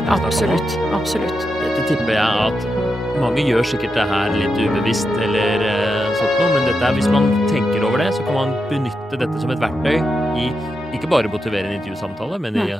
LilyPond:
<<
  \new Staff \with { instrumentName = "Violin section" } { \time 6/8 \key ees \minor \tempo 4. = 52 bes'4. des''4. | b'4. aes'4. | bes'4. des''4. | ces''4. ges'8 r4 |
ees'2. | }
  \new Staff \with { instrumentName = "Harp" } { \time 6/8 \key ees \minor ges'2.~ | ges'2. | r2. | r2. |
<ees bes ees' ges' ees'' ges''>2. | }
  \new Staff \with { instrumentName = "Harp" } { \clef bass \time 6/8 \key ees \minor <ees ges ees'>2. | <b, fis dis' dis''>2. | <bes, aes f' des''>2. | <aes, aes aes'>2. |
r2. | }
  \new Staff \with { instrumentName = "Grand piano" } { \time 6/8 \key ees \minor ees,8 ges8 ees'8 ges'8 ees'8 bes,8 | b,,8 fis8 dis'8 b'8 dis'8 fis,8 | bes,,8 aes8 f'8 des''8 f'8 f,8 | aes,8 aes8 aes'8 ees''8 aes'8 ees8 |
<ees, ees bes ges' ees'' ges''>2. | }
>>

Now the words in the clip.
Absolutt. Absolutt. Dette tipper jeg at mange gjør sikkert det her litt ubevisst eller eh, sånt noe, men dette er, hvis man tenker over det, så kan man benytte dette som et verktøy i ikke bare motivere en intervjusamtale, men i Nei.